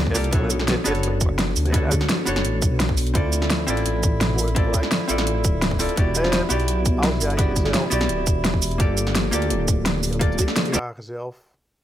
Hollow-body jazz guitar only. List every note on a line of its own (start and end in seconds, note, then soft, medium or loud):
0.00 0.13 A#3 loud
0.00 0.13 F4 medium
0.00 0.13 G4 medium
0.00 0.14 A4 medium
0.00 0.14 D5 loud
0.14 0.30 A#3 loud
0.14 0.31 F4 medium
0.14 0.31 G4 medium
0.14 0.31 A4 medium
0.14 0.31 D5 loud
0.31 0.83 B3 medium
0.31 0.83 D4 medium
0.31 0.84 F#4 medium
0.31 0.84 A4 medium
0.31 0.85 C#5 medium
0.84 1.71 B3 loud
0.84 1.72 D4 medium
0.84 1.72 F#4 medium
0.84 1.72 A4 medium
0.84 1.73 C#5 loud
1.72 2.24 B3 medium
1.72 2.25 D4 medium
1.72 2.25 F#4 medium
1.72 2.25 A4 medium
1.72 2.26 C#5 medium
2.25 3.12 B3 medium
2.25 3.13 D4 medium
2.25 3.13 F#4 medium
2.25 3.14 A4 medium
2.25 3.14 C#5 loud
3.14 3.65 C4 medium
3.14 3.66 E4 medium
3.14 3.66 F4 medium
3.14 3.67 A4 medium
3.14 3.67 D5 medium
3.67 4.54 C4 loud
3.67 4.54 E4 medium
3.67 4.54 F4 medium
3.67 4.55 A4 medium
3.67 4.55 D5 loud
4.55 5.06 C4 medium
4.55 5.07 E4 medium
4.55 5.07 F4 medium
4.55 5.08 A4 medium
4.55 5.08 D5 medium
5.08 5.77 C4 medium
5.08 5.78 E4 medium
5.08 5.78 F4 medium
5.08 5.79 A4 medium
5.08 5.79 D5 loud
5.79 5.95 C4 medium
5.79 5.95 E4 medium
5.79 5.96 F4 medium
5.79 5.96 A4 medium
5.79 5.96 D5 medium
5.96 6.48 B3 medium
5.96 6.48 E4 medium
5.96 6.48 F#4 medium
5.96 6.49 G4 medium
5.96 6.49 D5 medium
6.49 7.36 B3 loud
6.49 7.36 E4 medium
6.49 7.37 F#4 medium
6.49 7.37 G4 medium
6.49 7.37 D5 loud
7.37 7.89 B3 medium
7.37 7.89 E4 medium
7.37 7.90 F#4 medium
7.37 7.90 G4 medium
7.37 7.90 D5 medium
7.90 8.77 B3 loud
7.90 8.78 E4 medium
7.90 8.78 F#4 medium
7.90 8.78 G4 medium
7.90 8.79 D5 loud
8.78 9.30 A#3 medium
8.78 9.30 F4 medium
8.78 9.31 G4 medium
8.78 9.31 A4 medium
8.78 9.32 D5 medium
9.31 10.18 A#3 loud
9.31 10.19 F4 medium
9.31 10.19 G4 medium
9.31 10.19 A4 medium
9.31 10.20 D5 loud
10.19 10.71 A#3 medium
10.19 10.72 F4 medium
10.19 10.72 G4 medium
10.19 10.72 A4 medium
10.19 10.73 D5 medium
10.72 10.79 A#3 loud
10.72 10.79 F4 medium
10.72 10.79 G4 medium
10.72 10.79 A4 medium
10.72 10.79 D5 loud